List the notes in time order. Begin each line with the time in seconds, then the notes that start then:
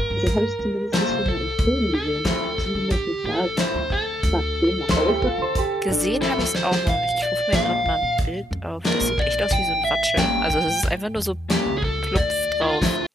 Already playing: A#4
0.10 G2
0.26 kick, closed hi-hat
0.59 D2
0.93 G3 A#3 F4 A4 C5, snare, closed hi-hat
1.09 C2
1.26 A4, kick
1.58 D2, kick, closed hi-hat
1.95 A4
2.24 D2 D3 F3 C4 E4, kick, snare, closed hi-hat
2.58 kick, snare
2.75 D3
2.91 G4, kick, closed hi-hat
3.24 A1 A4
3.57 D3 F3 C4 E4 C5, snare, closed hi-hat
3.74 D2
3.90 A4, kick
4.23 D2, kick, closed hi-hat
4.88 D2 D3 F3 C4 E4 C5, kick, snare, closed hi-hat
5.08 G4
5.22 F4, kick
5.38 D3
5.42 C5
5.55 G4, kick, closed hi-hat
5.88 A1 D4
6.21 D3 F3 C4 E4 A4, snare
6.38 D2, snare
6.55 C5, snare
6.71 snare
6.87 A#1 F5, kick, closed hi-hat
7.22 D5
7.52 A#1 A#2 F3 G#3 D4 F5, kick, snare, closed hi-hat
7.86 kick
8.02 A#2
8.18 kick, closed hi-hat
8.51 F2
8.84 A#2 F3 G#3 D4 A#4, snare, closed hi-hat
9.01 A#1
9.18 D5, kick
9.50 A1 G5, kick, closed hi-hat
9.85 E5
10.16 A1 A2 G3 A#3 C#4 G5, kick, snare, closed hi-hat
10.50 kick
10.66 A2
10.83 kick, closed hi-hat
11.16 E2
11.49 A2 G3 A#3 C#4 G4, snare, closed hi-hat
11.66 C#2
11.78 G#4
11.82 A4, kick
12.16 D2 D5, kick, closed hi-hat
12.61 F4
12.81 D2 D3 F3 C4 E4, kick, snare, closed hi-hat